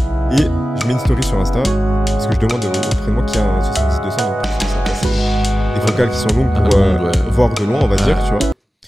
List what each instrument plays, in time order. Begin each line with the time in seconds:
Already playing: sub bass B1, fm electric piano C#3 B3 E4 D#5, accordion C#3 B3 E4
0.38 sub bass E2, fm electric piano C#3 B3 E4 D#5, kick, closed hi-hat
0.81 cross-stick, closed hi-hat
1.05 sub bass B1, kick
1.22 sub bass F#1, closed hi-hat
1.64 sub bass G#1, fm electric piano G#2 G#3 F#4 C#5, accordion C#3 G#3 F#4, closed hi-hat
2.07 closed hi-hat
2.32 kick
2.50 cross-stick, closed hi-hat
2.62 closed hi-hat
2.74 closed hi-hat
2.83 closed hi-hat
2.91 sub bass A1, kick, closed hi-hat
3.33 sub bass G#1, closed hi-hat
3.76 sub bass C#2, fm electric piano E5, closed hi-hat
4.19 fm electric piano B4 D#5 F#5, closed hi-hat
4.43 sub bass G#1, fm electric piano D#5 F#5, snare
4.60 sub bass F#1, fm electric piano G#5, snare, closed hi-hat
4.85 fm electric piano D#5 F#5, snare
5.01 sub bass G#1, fm electric piano G#2 G#3 F#4 B4, accordion B2 G#3 F#4, kick, closed hi-hat, crash
5.45 closed hi-hat
5.87 cross-stick, closed hi-hat
6.12 sub bass D#2
6.29 sub bass D#2, kick, closed hi-hat
6.71 kick, closed hi-hat
7.13 sub bass B1, kick, closed hi-hat
7.56 cross-stick, closed hi-hat
7.81 sub bass G#1, kick
7.98 sub bass F#1, closed hi-hat
8.40 sub bass G#1, accordion C#3 B3 E4, fm electric piano C#4 E4 B4, closed hi-hat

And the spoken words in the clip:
Et je mets une story sur Insta parce que je demande au- auprès de moi qui a un 70-200. Donc pour ceux qui savent pas, c'est des Ouais. focales qui sont longues pour euh, ouais. voir de loin, on va Ouais. dire, tu vois.